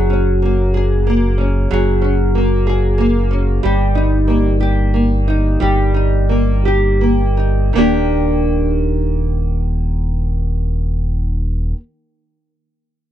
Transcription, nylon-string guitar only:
Already playing: F#3 G#4
0.10 C#4
0.42 A#3
0.74 G#4
1.07 A#3
1.38 C#4
1.71 F#3 G#4
2.02 C#4
2.35 A#3
2.67 G#4
2.98 A#3
3.31 C#4
3.63 G3 G4
3.95 D#4
4.28 A#3
4.60 G4
4.94 A#3
5.28 D#4
5.60 G3 G4
5.94 D#4
6.29 A#3
6.65 G4
7.01 A#3
7.37 D#4
7.73 D#3 A#3
7.77 D4 G4

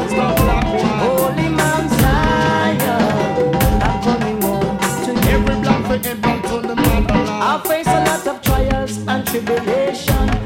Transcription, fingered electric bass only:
0.11 C2
0.29 C2
0.65 C3
0.83 C2
1.37 D2
1.73 D2
1.92 D2
2.28 D2
2.45 G1
2.81 G2
2.99 G1
3.53 C2
3.89 C2
4.08 C2
4.44 C2
4.62 C2
4.98 C3
5.16 C2
5.69 D2
6.24 D2
6.78 G1
7.14 G1
7.86 D2

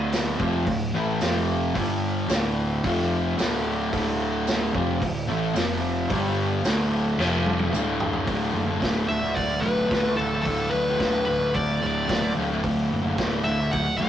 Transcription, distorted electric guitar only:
Already playing: D2 A2 D3
0.39 F2 C3 F3
0.67 D2 A2
0.94 A2 E3 A3
1.20 F2 C3 F3
1.75 G2 D3 G3
2.30 D2 A2 D3
2.84 F2 C3 F3
3.37 D2 A2 D3
3.92 D2 A2 D3
4.73 F2 C3 F3
5.01 D2 A2
5.27 A2 E3 A3
5.55 F2 C3 F3
6.09 G2 D3 G3
6.64 D2 A2 D3
7.19 F2 C3 F3
7.72 D2 A2 D3
8.26 D2 A2
8.31 D3
8.66 D3
8.70 A2
8.79 D2 A2
8.83 D3
9.06 D2 A2
9.11 D3
9.22 muted distorted electric guitar stroke
9.61 D2 A2
9.66 D3
9.89 D2 A2
9.94 D3
10.05 muted distorted electric guitar stroke
10.16 D2 A2
10.21 D3
10.31 D3
10.35 A2
10.43 D2 A2
10.48 D3
10.85 D3
10.90 A2
10.98 D2 A2
11.02 D3
11.26 D2 A2
11.30 D3
11.40 muted distorted electric guitar stroke
11.80 D2 A2 D3
12.06 D2 A2
12.11 D3
12.21 muted distorted electric guitar stroke
12.34 D2 A2
12.38 D3
12.48 D3
12.53 A2
12.61 D2 A2
12.65 D3
13.03 D3
13.07 A2
13.15 D2 A2
13.20 D3
13.43 D2 A2
13.48 D3
13.59 muted distorted electric guitar stroke
13.98 D2 A2 D3

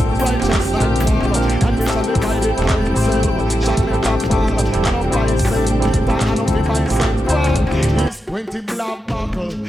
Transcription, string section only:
Already playing: D3 A#3 C4
0.00 G4
1.88 C3 G3 E4
4.04 D4
6.47 F3 A3 D4

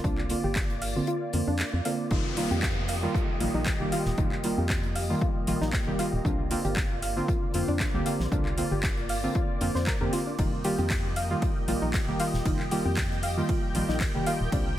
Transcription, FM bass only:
0.04 C2
0.44 G1
1.34 F2
1.48 F2
1.73 F2
2.11 F1
2.51 F2
3.41 A#1
3.54 A#1
3.80 F1
4.06 D#1
4.18 F1
4.58 F2
5.47 A#1
5.61 A#1
5.87 F1
6.13 D#1
6.25 C2
6.65 G1
7.54 F2
7.68 F2
7.94 C2
8.20 A#1
8.32 C2
8.71 G1
9.61 F2
9.75 F2
10.01 F2
10.39 F1
10.79 F2
11.68 A#1
11.82 A#1
12.08 F1
12.34 D#1
12.46 F1
12.86 F2
13.75 A#1
13.89 A#1
14.15 F1
14.41 D#1
14.52 C2

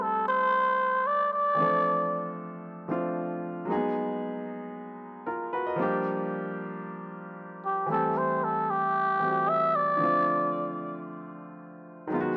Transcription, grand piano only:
Already playing: G3 A3 C4 E4 A4
1.55 E3 A3 C4
1.60 F3 D4 A4
2.88 F3 A3 C4 D4 F4
3.65 F#3 G#3 A#3
3.70 D#4 G#4
3.75 B3
5.26 F4 A#4
5.53 F#4 B4
5.67 A#4 D#5
5.76 F3 G3 A#3
5.81 D4 G4
7.86 E3 G3 A3
7.91 C4 G4
9.20 E3 G3 A3 C4 F#4
9.29 G4
9.97 D3 F3 A3
10.02 C4 F4
12.07 D#3 F#3 G#3
12.13 B3 F4
12.21 F#4

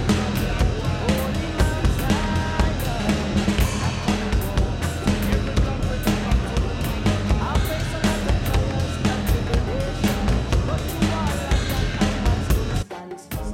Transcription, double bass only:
0.07 E1
0.33 E1
0.60 E1
0.84 E1
1.08 D2
1.32 E1
1.60 E1
1.84 E1
2.06 E1
2.32 E1
2.59 E1
2.82 E1
3.07 D2
3.31 E1
3.59 E1
3.81 E1
4.06 E1
4.33 E1
4.57 E1
4.80 E1
5.06 E1
5.32 E1
5.58 E1
5.80 E1
6.06 E1
6.31 B1
6.57 E1
6.80 D2
7.04 G1
7.30 D2
7.55 E1
7.77 E1
8.02 E1
8.29 E1
8.54 E1
8.76 E1
9.01 E1
9.29 E1
9.54 E1
9.75 E1
9.99 E1
10.28 B1
10.53 E1
10.72 D2
10.99 G1
11.24 D2
11.52 E1
11.75 E1
12.00 E1
12.25 E1
12.50 E1
12.72 E1

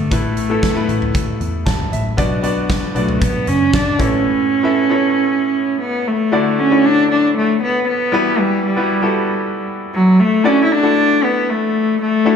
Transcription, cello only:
Already playing: A3
2.96 A3
3.23 B3
3.48 C#4
3.74 D4
4.00 C#4
5.81 B3
6.08 A3
6.59 C#4
6.85 D4
7.11 D4
7.37 A3
7.63 B3
7.88 B3
8.39 G3
8.66 G3
9.94 F#3
10.20 A3
10.46 C#4
10.64 E4
10.72 D4
11.24 B3
11.50 A3
12.02 A3

